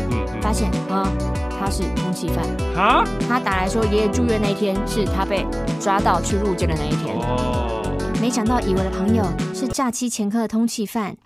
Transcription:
0.11 F#3 B3 D4 F#4 B4 C#5, kick, closed hi-hat, tambourine
0.27 tambourine
0.42 B1 B3, closed hi-hat
0.58 B1 D4, closed hi-hat, tambourine
0.73 snare, closed hi-hat, tambourine
0.89 B3, tambourine
1.04 B1 B3 D4 F#4 B4 D5, snare, closed hi-hat
1.20 B1, closed hi-hat, tambourine
1.35 B3, kick, closed hi-hat, tambourine
1.50 B3, closed hi-hat, tambourine
1.66 F#1 B3, kick, closed hi-hat
1.81 B1 D4, closed hi-hat, tambourine
1.97 B4, snare, closed hi-hat, tambourine
2.13 closed hi-hat, tambourine
2.28 B1 B3 D4 F#4 B4 C#5, closed hi-hat
2.43 B1 F#4, closed hi-hat, tambourine
2.58 E3 G3 B3 E4 G4 B4, kick, closed hi-hat, tambourine
2.74 tambourine
2.90 E1 E4, closed hi-hat
3.05 E1 G4, closed hi-hat, tambourine
3.21 snare, closed hi-hat, tambourine
3.36 E4, tambourine
3.52 E1 B3 E4 G4 C#5, kick, closed hi-hat
3.67 E1, closed hi-hat, tambourine
3.82 E4, kick, snare, closed hi-hat, tambourine
3.98 E4, closed hi-hat, tambourine
4.13 E2 E4, closed hi-hat
4.29 E1 G4, closed hi-hat, tambourine
4.44 E5, snare, closed hi-hat, tambourine
4.60 closed hi-hat, tambourine
4.75 E1 B3 E4 G4 B4, closed hi-hat
4.91 E1 B4, closed hi-hat, tambourine
5.06 A3 C#4 E4 A4 B4, kick, closed hi-hat, tambourine
5.22 tambourine
5.37 E1 A3, closed hi-hat
5.52 E1 C#4, closed hi-hat, tambourine
5.68 snare, closed hi-hat, tambourine
5.83 A3, tambourine
5.99 E1 A3 C#4 E4 A4 C#5, snare, closed hi-hat
6.14 E1, closed hi-hat, tambourine
6.30 A3, kick, closed hi-hat, tambourine
6.45 A3, closed hi-hat, tambourine
6.61 E2 A3, kick, closed hi-hat
6.76 E1 C#4, closed hi-hat, tambourine
6.91 A4, snare, closed hi-hat, tambourine
7.07 closed hi-hat, tambourine
7.22 E1 A3 C#4 E4 A4 B4, closed hi-hat
7.38 E1 E4, closed hi-hat, tambourine
7.53 F#3 C#4 F#4 A4 C#5, kick, closed hi-hat, tambourine
7.69 tambourine
7.84 F#1 F#3, closed hi-hat
8.00 F#1 A3, closed hi-hat, tambourine
8.15 snare, closed hi-hat, tambourine
8.31 F#3, closed hi-hat, tambourine
8.46 F#1 F#3 C#4 F#4 A4 E5, kick, closed hi-hat
8.62 F#1, closed hi-hat, tambourine
8.77 F#3, kick, snare, closed hi-hat, tambourine
8.93 F#3, closed hi-hat, tambourine
9.08 F#2 A3, closed hi-hat
9.24 F#1 A3, closed hi-hat, tambourine
9.39 F#3, snare, closed hi-hat, tambourine
9.55 closed hi-hat, tambourine
9.70 F#3

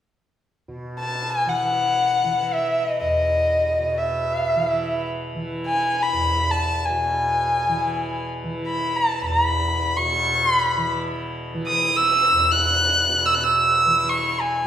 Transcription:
0.68 B2
1.00 A5
1.30 G#5
1.46 E3 F#5
2.24 E3
2.54 E5
2.85 D#5
3.00 E2 D#5
3.79 B2
3.97 E5
4.56 E3
5.35 E3
5.67 G#5
6.03 B5
6.13 E2
6.51 A5
6.85 G#5
6.90 B2
7.69 E3
8.44 E3
8.67 B5
8.96 A5
9.22 E2
9.26 A#5
9.45 B5
9.97 B2 C#6
10.46 C6
10.59 B5
10.77 E3
11.54 E3
11.67 D#6
11.97 E6
12.32 E2
12.51 F#6
13.09 B2
13.26 E6
13.35 F#6
13.43 E6
13.86 E3
14.09 C#6
14.41 G#5

